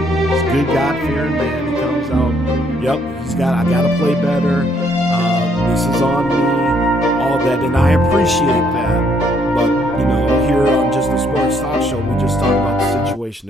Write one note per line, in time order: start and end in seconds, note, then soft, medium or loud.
0.00 0.24 E2 soft
0.00 1.04 E3 soft
0.00 0.29 A#3 soft
0.00 0.10 G4 soft
0.00 0.47 G4 medium
0.11 0.84 G4 soft
0.30 0.66 A#3 soft
0.30 0.38 G4 soft
0.30 0.38 A#4 soft
0.30 0.38 C5 soft
0.48 1.57 C4 soft
0.48 0.67 F4 medium
0.67 1.04 A#3 soft
0.67 1.02 E4 medium
0.67 0.75 G4 soft
0.67 0.76 A#4 soft
0.67 0.75 C5 soft
0.85 1.19 G4 soft
1.02 1.33 D#2 soft
1.02 2.11 D#3 soft
1.02 1.57 D#4 medium
1.20 1.93 G4 soft
1.38 1.75 D#4 soft
1.38 1.47 G4 soft
1.38 1.46 C5 soft
1.38 1.47 C5 soft
1.57 2.28 C4 soft
1.57 2.11 D4 medium
1.75 2.47 D#4 soft
1.75 1.85 G4 soft
1.75 1.83 C5 soft
1.95 3.07 G4 soft
2.11 2.42 D#2 soft
2.11 3.28 D#3 soft
2.11 2.67 C4 medium
2.29 2.67 C4 soft
2.47 2.87 D#4 soft
2.47 2.56 G4 soft
2.47 2.55 C5 soft
2.47 2.56 C5 soft
2.68 3.26 A#3 soft
2.68 3.63 C4 soft
2.88 3.28 D#4 soft
2.88 2.96 G4 soft
2.88 2.96 C5 soft
3.08 3.28 G4 soft
3.26 3.58 F2 soft
3.26 4.41 F3 soft
3.26 5.38 A3 soft
3.45 4.23 C5 soft
3.64 4.04 C4 soft
3.64 3.72 F4 soft
3.64 3.73 C5 soft
3.64 4.19 D5 soft
3.85 4.59 F4 soft
4.04 4.79 C4 soft
4.04 4.12 F4 soft
4.04 4.12 C5 soft
4.23 4.79 C5 soft
4.23 5.37 C5 soft
4.41 4.72 F2 soft
4.41 7.77 F3 soft
4.60 4.98 F4 soft
4.79 5.18 C4 soft
4.79 4.87 F4 soft
4.79 4.87 C5 soft
4.79 5.36 F5 soft
4.99 5.46 F4 soft
5.19 5.57 C4 soft
5.19 5.27 F4 soft
5.19 5.27 C5 soft
5.38 7.68 A#2 soft
5.38 5.57 C5 soft
5.38 5.56 D#5 soft
5.43 7.70 D4 soft
5.47 7.66 F4 soft
5.51 5.86 A#1 medium
5.51 7.71 F3 soft
5.51 7.75 A#4 soft
5.51 7.71 A#5 medium
5.56 5.86 A#2 medium
5.56 7.72 D4 medium
5.56 7.77 A#4 soft
5.93 6.07 A#3 soft
5.93 6.07 D4 soft
5.93 6.01 F4 soft
5.93 6.01 A#4 soft
5.93 6.01 D5 soft
6.30 6.44 A#3 soft
6.30 6.44 D4 soft
6.30 6.38 F4 soft
6.30 6.39 A#4 soft
6.30 6.38 D5 soft
6.66 6.96 A#1 soft
6.66 6.96 A#2 medium
7.02 7.17 A#3 soft
7.02 7.16 D4 soft
7.02 7.10 F4 soft
7.02 7.10 A#4 soft
7.02 7.10 D5 soft
7.39 7.52 A#3 soft
7.39 7.52 D4 soft
7.39 7.48 F4 soft
7.39 7.47 A#4 soft
7.39 7.47 D5 soft
7.58 8.77 F2 soft
7.63 8.79 D#4 soft
7.67 8.74 F4 soft
7.72 8.05 F1 soft
7.72 8.05 F2 medium
7.72 8.85 D#4 medium
7.72 8.84 A4 soft
7.72 8.84 C5 soft
7.72 8.85 A5 soft
7.76 8.26 F2 medium
7.76 9.89 F3 soft
8.11 8.26 A3 soft
8.11 8.25 D#4 soft
8.11 8.19 F4 soft
8.11 8.19 A4 soft
8.11 8.19 D#5 soft
8.48 8.62 A3 soft
8.48 8.62 D#4 soft
8.48 8.56 F4 soft
8.48 8.57 A4 soft
8.48 8.56 D#5 soft
8.66 9.85 A#2 soft
8.71 9.87 D4 soft
8.76 9.90 F4 soft
8.80 9.95 D4 soft
8.80 9.92 A#4 soft
8.84 9.14 A#1 soft
8.84 9.14 A#2 medium
8.84 9.94 A#4 soft
8.84 9.93 A#5 medium
9.20 9.34 A#3 soft
9.20 9.34 D4 soft
9.20 9.29 F4 soft
9.20 9.29 A#4 soft
9.20 9.28 D5 soft
9.58 9.72 A#3 soft
9.58 9.72 D4 soft
9.58 9.66 F4 soft
9.58 9.66 A#4 soft
9.58 9.66 D5 soft
9.75 12.01 C3 soft
9.79 12.03 C4 soft
9.84 12.05 D#4 soft
9.88 12.03 G4 soft
9.93 10.22 C2 medium
9.93 10.22 C3 medium
9.93 11.79 G3 soft
9.93 11.83 D#4 medium
9.93 11.82 C5 soft
9.93 11.79 G5 medium
10.28 10.42 C4 soft
10.28 10.36 C4 soft
10.28 10.42 D#4 soft
10.28 10.36 G4 soft
10.28 10.36 D#5 soft
10.65 10.74 C4 soft
10.65 10.80 C4 soft
10.65 10.80 D#4 soft
10.65 10.74 G4 soft
10.65 10.73 D#5 soft
11.01 11.30 C2 medium
11.01 11.30 C3 medium
11.36 11.44 C4 soft
11.36 11.51 C4 soft
11.36 11.51 D#4 soft
11.36 11.44 G4 soft
11.36 11.44 D#5 medium
11.73 11.81 C4 soft
11.73 11.87 C4 soft
11.73 11.87 D#4 soft
11.73 11.81 G4 soft
11.73 11.81 D#5 soft
11.91 13.07 G2 soft
11.95 13.10 B3 soft
11.99 13.12 F4 soft
12.04 13.09 G4 soft
12.08 12.38 G1 medium
12.08 12.38 G2 medium
12.08 13.17 G3 soft
12.08 13.17 D4 medium
12.08 13.17 B4 soft
12.08 13.17 F5 medium
12.43 12.56 B3 soft
12.43 12.52 B3 soft
12.43 12.57 F4 soft
12.43 12.51 G4 soft
12.43 12.51 F5 soft
12.79 12.89 B3 soft
12.79 12.93 B3 soft
12.79 12.93 F4 medium
12.79 12.87 G4 medium
12.79 12.88 F5 soft
12.97 13.17 C3 soft
13.02 13.17 C4 soft
13.06 13.17 D#4 soft
13.11 13.17 G4 soft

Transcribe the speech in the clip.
It's good God fearing man. He comes out yep, he's got, I got to play better. Um, this is on me, all that. And I appreciate that. But, you know, here on just the sports talk show, we just talk about the situation.